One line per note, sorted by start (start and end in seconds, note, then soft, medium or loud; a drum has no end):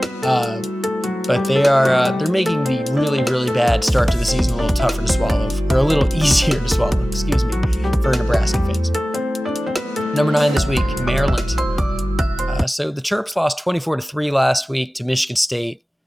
0.00 0.80 G3 medium
0.00 0.20 B3 medium
0.00 7.28 E4 medium
0.00 0.80 F#4 medium
0.00 0.19 B4 medium
0.00 snare loud
0.00 closed hi-hat medium
0.23 0.80 A3 medium
0.23 0.80 A4 medium
0.23 closed hi-hat medium
0.43 closed hi-hat medium
0.64 closed hi-hat medium
0.83 4.05 A3 medium
0.83 1.01 A3 medium
0.83 1.01 A4 medium
0.83 4.05 A4 medium
0.83 4.05 C5 medium
0.83 closed hi-hat medium
1.04 1.33 F#3 medium
1.04 1.33 F#4 medium
1.04 closed hi-hat medium
1.24 closed hi-hat medium
1.35 1.53 G3 medium
1.35 1.52 G4 medium
1.45 closed hi-hat medium
1.55 1.84 A3 medium
1.55 1.83 A4 medium
1.65 snare loud
1.65 closed hi-hat medium
1.85 2.03 F#3 medium
1.85 2.02 F#4 medium
1.85 closed hi-hat medium
2.05 2.22 G3 medium
2.05 2.22 G4 medium
2.05 closed hi-hat medium
2.26 closed hi-hat medium
2.46 2.63 A3 medium
2.46 2.63 A4 medium
2.46 closed hi-hat medium
2.65 2.95 C4 medium
2.65 2.95 C5 medium
2.65 closed hi-hat medium
2.86 closed hi-hat medium
2.97 3.14 D4 medium
2.97 3.14 D5 medium
3.07 closed hi-hat medium
3.18 3.26 C4 medium
3.18 3.26 C5 medium
3.27 3.44 B3 medium
3.27 3.44 B4 medium
3.27 snare loud
3.27 closed hi-hat medium
3.48 4.05 A3 medium
3.48 4.05 A4 medium
3.48 closed hi-hat medium
3.67 kick medium
3.67 closed hi-hat medium
3.88 kick loud
3.88 open hi-hat medium
3.98 kick medium
4.08 4.38 E1 loud
4.08 7.29 G3 medium
4.08 4.26 E4 medium
4.08 7.29 F#4 medium
4.08 4.25 E5 medium
4.08 kick loud
4.08 crash medium
4.28 4.58 C4 medium
4.28 4.57 C5 medium
4.28 closed hi-hat medium
4.39 4.68 E1 loud
4.39 kick loud
4.49 closed hi-hat medium
4.59 4.76 D4 medium
4.59 4.76 D5 medium
4.69 5.08 E1 loud
4.69 kick medium
4.69 closed hi-hat medium
4.79 5.08 E4 medium
4.79 5.07 E5 medium
4.89 snare loud
4.89 closed hi-hat medium
5.09 5.29 E1 loud
5.09 5.27 C4 medium
5.09 5.26 C5 medium
5.09 kick medium
5.09 closed hi-hat medium
5.30 5.51 E1 loud
5.30 5.47 D4 medium
5.30 5.47 D5 medium
5.30 kick loud
5.30 closed hi-hat medium
5.50 5.69 G1 loud
5.50 closed hi-hat medium
5.70 6.00 E1 loud
5.70 5.88 E4 medium
5.70 5.87 E5 medium
5.70 kick loud
5.70 closed hi-hat medium
5.90 6.20 C4 medium
5.90 6.19 C5 medium
5.90 closed hi-hat medium
6.01 6.30 E1 loud
6.01 kick loud
6.11 closed hi-hat medium
6.21 6.39 D4 medium
6.21 6.38 D5 medium
6.31 6.70 E1 loud
6.31 kick medium
6.31 closed hi-hat medium
6.42 6.50 C4 medium
6.42 6.50 C5 medium
6.51 6.69 B3 medium
6.51 6.68 B4 medium
6.51 snare loud
6.51 closed hi-hat medium
6.71 6.91 E1 loud
6.71 7.29 A3 medium
6.71 7.28 A4 medium
6.71 kick medium
6.71 closed hi-hat medium
6.92 7.24 E1 loud
6.92 kick loud
6.92 closed hi-hat medium
7.12 closed hi-hat medium
7.23 7.32 F#1 loud
7.32 7.62 A1 loud
7.32 10.53 A3 medium
7.32 7.50 A3 medium
7.32 10.53 E4 medium
7.32 7.49 A4 medium
7.32 10.53 A4 medium
7.32 10.53 C5 medium
7.32 kick loud
7.32 closed hi-hat medium
7.52 7.82 F#3 medium
7.52 7.82 F#4 medium
7.52 closed hi-hat medium
7.63 7.92 C2 loud
7.63 kick loud
7.73 closed hi-hat medium
7.84 8.01 G3 medium
7.84 8.01 G4 medium
7.93 8.32 A1 loud
7.93 kick medium
7.93 closed hi-hat medium
8.04 8.32 A3 medium
8.04 8.32 A4 medium
8.13 snare loud
8.13 closed hi-hat medium
8.34 8.53 A1 loud
8.34 8.51 F#3 medium
8.34 8.51 F#4 medium
8.34 kick medium
8.34 closed hi-hat medium
8.53 8.93 E2 loud
8.53 8.71 G3 medium
8.53 8.71 G4 medium
8.53 kick loud
8.53 closed hi-hat medium
8.74 closed hi-hat medium
8.94 9.12 A3 medium
8.94 9.12 A4 medium
8.94 closed hi-hat medium
8.94 riser medium
9.14 9.44 C4 medium
9.14 9.43 C5 medium
9.14 closed hi-hat medium
9.35 closed hi-hat medium
9.45 9.63 D4 medium
9.45 9.63 D5 medium
9.56 closed hi-hat medium
9.66 9.75 C4 medium
9.66 9.74 C5 medium
9.76 9.93 B3 medium
9.76 9.93 B4 medium
9.76 snare loud
9.76 closed hi-hat medium
9.96 10.54 A3 medium
9.96 10.53 A4 medium
9.96 closed hi-hat medium
10.16 closed hi-hat medium
10.37 open hi-hat medium
10.57 10.76 E1 loud
10.57 10.69 B1 loud
10.57 10.69 G2 medium
10.57 10.70 F#3 loud
10.57 12.64 G3 medium
10.57 12.64 E4 medium
10.57 12.64 F#4 medium
10.57 10.74 E5 medium
10.57 10.74 E6 medium
10.57 11.54 F#6 loud
10.57 kick loud
10.57 closed hi-hat medium
10.57 impact medium
10.77 11.26 E1 loud
10.77 11.06 C5 medium
10.77 11.06 C6 medium
10.77 kick loud
10.77 closed hi-hat medium
10.97 closed hi-hat medium
11.07 11.25 D5 medium
11.07 11.25 D6 medium
11.18 closed hi-hat medium
11.28 11.50 E1 loud
11.28 11.57 E5 medium
11.28 11.56 E6 medium
11.28 kick medium
11.38 snare loud
11.38 closed hi-hat medium
11.48 11.65 B1 medium
11.58 11.75 C5 medium
11.58 11.75 C6 medium
11.58 12.15 E6 medium
11.58 closed hi-hat medium
11.63 11.77 E1 loud
11.78 12.00 E1 loud
11.78 11.96 D5 medium
11.78 11.95 D6 medium
11.78 kick loud
11.78 closed hi-hat medium
11.98 12.18 G1 loud
11.98 closed hi-hat medium
12.19 12.58 E1 loud
12.19 12.36 E5 medium
12.19 12.36 E6 medium
12.19 12.64 F#6 loud
12.19 kick loud
12.19 closed hi-hat medium
12.39 12.64 C5 medium
12.39 12.64 C6 medium
12.39 closed hi-hat medium
12.59 12.64 E1 loud
12.59 kick loud
12.59 closed hi-hat soft